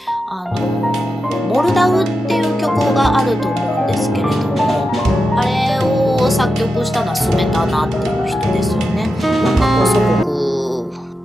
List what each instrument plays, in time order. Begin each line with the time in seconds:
0.51 grand piano A#2 G#3
0.56 grand piano C#4 D#4, ride
0.62 grand piano C5
0.94 hi-hat pedal, ride
1.30 grand piano A#3 D#4 F4 C#5, ride
1.54 ride
1.68 grand piano A#2 G#3 C#4 D#4 C5, ride
2.06 ride
2.25 grand piano C#5
2.29 grand piano G#3 C4 A#4, ride
2.43 grand piano D#5, hi-hat pedal, ride
2.63 grand piano F5
2.76 grand piano A#2 G#3
2.81 grand piano C#4, snare, ride
2.85 grand piano D#4 C5
3.04 kick
3.19 hi-hat pedal, ride
3.43 grand piano G#5
3.56 grand piano F5, ride
3.68 grand piano D#5
3.81 grand piano C#5
3.89 grand piano A#2 G#3
3.93 grand piano C#4 D#4, ride
4.00 grand piano C5
4.30 snare, hi-hat pedal
4.51 grand piano C#5
4.55 snare
4.60 grand piano D#5
4.68 grand piano F5, snare
4.79 grand piano G#5
4.89 grand piano A#5, snare
4.99 grand piano C6
5.05 grand piano D#2 A#2 F#3 G#3, kick, ride
5.09 grand piano F4 C#5
5.42 hi-hat pedal, ride
5.66 ride
5.80 grand piano A#2 F3 D#4 C5, ride
6.14 grand piano D#2 A#2
6.18 grand piano F#3 G#3, ride
6.23 grand piano F4 C#5
6.56 hi-hat pedal, ride
6.75 grand piano D#5
6.94 grand piano F5, hi-hat pedal, ride
7.12 grand piano F#5
7.17 ride
7.29 grand piano D#2 A#2 F#3 G#3, ride
7.33 grand piano F4 C#5
7.55 ride
7.68 hi-hat pedal
7.91 grand piano D#5, ride
8.05 grand piano F5, ride
8.19 grand piano F#5
8.32 grand piano G#5
8.42 grand piano D#2 A#2 F#3 G#3, ride
8.46 grand piano F4 C#5
8.81 hi-hat pedal, ride
9.05 ride
9.19 snare
9.23 tenor saxophone D#4
9.31 snare
9.41 grand piano C3 G#3 A#3 F#4 D#5, snare
9.56 upright bass A#1, kick, ride
9.61 tenor saxophone C4
9.80 grand piano F#3 C4 F4 G#4
9.94 tenor saxophone G#3, hi-hat pedal, ride
10.18 grand piano C#3 F#3 C4 D#4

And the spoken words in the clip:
あのー、モルダウっていう曲があると思うんですけれども、あれを作曲したのはスメタナっていう人ですよね。なんかこう祖国、